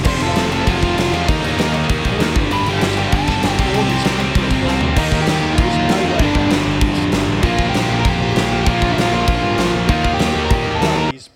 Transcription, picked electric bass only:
0.06 F1
0.20 F1
0.35 F1
0.67 F1
0.83 F1
0.97 F1
1.12 E2
1.29 D#2
1.43 D#2
1.58 D#2
1.90 D#2
2.05 A#1
2.19 D#2
2.35 G1
2.51 G1
2.66 G1
2.81 G1
3.13 G1
3.27 G1
3.43 G1
3.59 C2
3.73 C2
3.89 C2
4.04 C2
4.35 C2
4.51 G1
4.65 C2
4.81 D2
4.97 D#2
5.11 D#2
5.26 D#2
5.42 D#2
5.58 A#2
5.72 D#2
5.88 D#2
6.03 F2
6.19 G1
6.35 G1
6.49 G1
6.65 G1
6.81 G1
6.98 F2
7.12 G1
7.28 A1
7.43 A#1
7.58 A#1
7.72 A#1
7.89 A#1
8.05 F2
8.20 A#1
8.35 A#1
8.50 A#1
8.66 A#1
8.82 A#1
8.96 A#1
9.12 A#1
9.27 A#1
9.42 G2
9.57 A#1
9.74 A#1
9.89 D#2
10.04 D#2
10.19 D#2
10.34 D#2
10.50 A#2
10.65 D#2
10.81 D#2
10.96 D#2

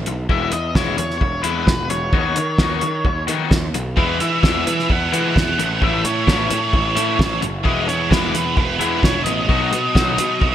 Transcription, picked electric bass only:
0.07 B1
0.29 E1
0.52 E2
0.75 E1
0.98 E2
1.21 E1
1.44 E2
1.67 E1
1.91 E1
2.13 D#2
2.38 D#3
2.59 D#2
2.83 D#3
3.05 D#2
3.28 D#3
3.51 D#2
3.74 B1
3.97 E2
4.21 E3
4.43 E2
4.67 E3
4.90 E2
5.13 E3
5.36 E2
5.59 A1
5.82 A1
6.04 A2
6.28 A1
6.51 A2
6.74 A1
6.96 A2
7.20 A1
7.43 F#1
7.65 E1
7.88 E2
8.11 E1
8.34 E2
8.57 E1
8.80 E2
9.03 E1
9.25 A1
9.49 B1
9.73 B2
9.95 B1
10.18 B2
10.42 B1

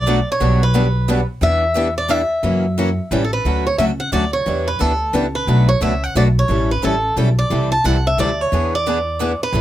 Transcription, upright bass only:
Already playing: B1
0.40 B1
1.41 E2
2.43 F#2
3.11 A1
3.44 D2
3.78 C#2
4.12 D2
4.46 E2
4.81 D2
5.13 C#2
5.47 B1
5.81 C#2
6.15 B1
6.49 A1
6.83 A1
7.16 B1
7.50 C2
7.84 C2
8.17 D2
8.52 E2
9.53 A1

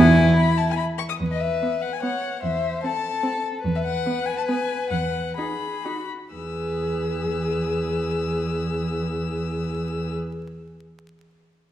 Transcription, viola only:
Already playing: B3
1.62 B3
2.02 B3
2.84 C4
3.23 C4
4.06 B3
4.49 B3
5.38 D#4
5.85 D#4
6.35 G#4

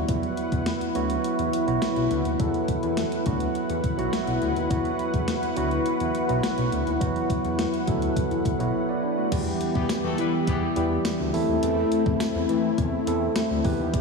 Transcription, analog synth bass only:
0.09 E2
0.52 E2
0.96 D2
1.39 E2
1.68 B1
1.97 B1
2.11 D2
2.25 D#2
2.40 E2
2.83 E2
3.26 D2
3.70 E2
3.98 B1
4.27 B1
4.42 D2
4.57 D#2
4.71 E2
5.14 E2
5.57 D2
6.00 E2
6.29 B1
6.58 B1
6.72 D2
6.87 D#2
7.01 E2
7.45 E2
7.88 D2
8.31 E2
8.60 B1
9.32 E2
9.75 E2
10.04 E2
10.19 E3
10.47 E2
10.77 E2
11.20 D2
11.34 E2
11.48 D#2
11.63 E2
12.06 E2
12.35 E2
12.49 E3
12.78 E2
13.07 E2
13.50 D2
13.65 E2
13.79 D#2
13.93 E2

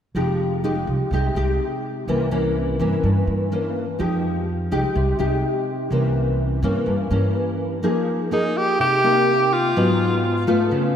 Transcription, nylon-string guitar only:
0.15 F3 G#3 D#4 G4
0.64 G#3 D#4 G4
1.12 C3 G#3 D#4 G4
1.36 G#3 D#4 G4
2.08 C3 E3 A#3 C#4
2.31 E3 A#3 C#4
2.80 E3 A#3 C#4
3.04 G2
3.52 E3 A#3 C#4
3.99 F3 G#3 D#4 G4
4.71 G#3 D#4 G4
4.96 C3
5.19 G#3 D#4 G4
5.91 C3 E3 A#3 C#4
6.63 E3 A#3 C#4
6.86 G2
7.10 E3 A#3 C#4
7.82 F3 A#3 D#4 G#4
8.31 A#3 D#4 G#4
8.79 C3
9.04 A#3 D#4
9.76 G#2 F#3 B3 D#4
10.47 A3 B3 F4
10.71 C#3

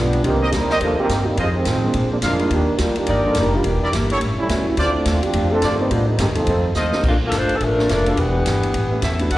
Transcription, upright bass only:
Already playing: B1
0.24 C2
0.52 D2
0.81 D#2
1.09 G2
1.37 F2
1.65 A2
1.94 A#2
2.22 F2
2.50 D#2
2.79 D2
3.07 G1
3.35 F1
3.64 E1
3.82 muted upright bass stroke
3.92 G1
4.21 A1
4.38 muted upright bass stroke
4.49 C#2
4.66 muted upright bass stroke
4.77 D2
5.06 D#2
5.33 F2
5.62 G2
5.91 A2
6.18 G2
6.28 D#2
6.37 C2
6.47 F2
6.75 D#2
7.03 A#1
7.31 G1
7.60 A1
7.89 F1
8.17 E1
8.46 G1
8.74 A1
9.02 E2
9.31 D2

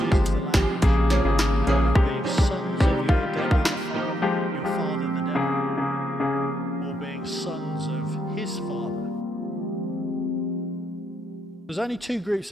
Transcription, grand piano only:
0.11 F3 G#3 G4
0.82 C#3 A#3 G#4
1.25 C#3 A#3 G#4
1.67 C#3 A#3 G#4
1.95 C3 G#3 G4
2.38 C3 G#3 G4
2.80 C3 G#3 G4
3.08 D#3 G3 F4
3.51 D#3 G3 F4
4.22 F3 G#3 G4
4.64 F3 G#3 G4
5.35 C#3 A#3 G#4
5.77 C#3 A#3 G#4
6.20 C#3 A#3 G#4

